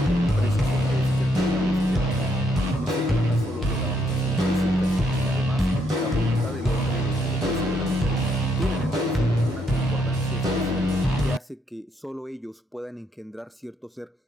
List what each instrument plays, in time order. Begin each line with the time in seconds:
0.06 fingered electric bass F1, distorted electric guitar F2, kick
0.29 fingered electric bass G#1, distorted electric guitar G#2, kick, open hi-hat
0.59 fingered electric bass C1, distorted electric guitar C2, kick, open hi-hat
0.83 snare
1.05 open hi-hat
1.35 fingered electric bass F#1, distorted electric guitar F#2, snare, open hi-hat
1.80 open hi-hat
1.95 fingered electric bass C1, distorted electric guitar C2, kick
2.11 open hi-hat
2.56 fingered electric bass F#1, distorted electric guitar F#2, kick, open hi-hat
2.72 muted distorted electric guitar stroke, muted fingered electric bass stroke
2.86 snare, open hi-hat
3.09 fingered electric bass A#1, distorted electric guitar A#2, kick
3.32 open hi-hat
3.63 fingered electric bass C1, distorted electric guitar C2, kick, open hi-hat
4.08 open hi-hat
4.37 fingered electric bass F#1, distorted electric guitar F#2, snare, open hi-hat
4.83 open hi-hat
4.99 fingered electric bass C1, distorted electric guitar C2, kick
5.13 open hi-hat
5.59 fingered electric bass F#1, distorted electric guitar F#2, kick, open hi-hat
5.74 muted distorted electric guitar stroke, muted fingered electric bass stroke
5.89 snare, open hi-hat
6.12 fingered electric bass A#1, distorted electric guitar A#2, kick
6.35 open hi-hat
6.65 fingered electric bass C1, distorted electric guitar C2, kick, open hi-hat
6.90 snare
7.11 open hi-hat
7.41 fingered electric bass F#1, distorted electric guitar F#2, snare, open hi-hat
7.86 open hi-hat
8.02 fingered electric bass C1, distorted electric guitar C2, kick
8.17 open hi-hat
8.62 fingered electric bass F#1, distorted electric guitar F#2, kick, open hi-hat
8.78 muted fingered electric bass stroke, muted distorted electric guitar stroke
8.92 snare, open hi-hat
9.15 fingered electric bass A#1, distorted electric guitar A#2, kick
9.37 open hi-hat
9.68 fingered electric bass C1, distorted electric guitar C2, kick, open hi-hat
10.13 open hi-hat
10.43 fingered electric bass F#1, distorted electric guitar F#2, snare, open hi-hat
10.88 open hi-hat
11.04 fingered electric bass C1, distorted electric guitar C2, kick
11.19 fingered electric bass C#1, distorted electric guitar C#2, kick, open hi-hat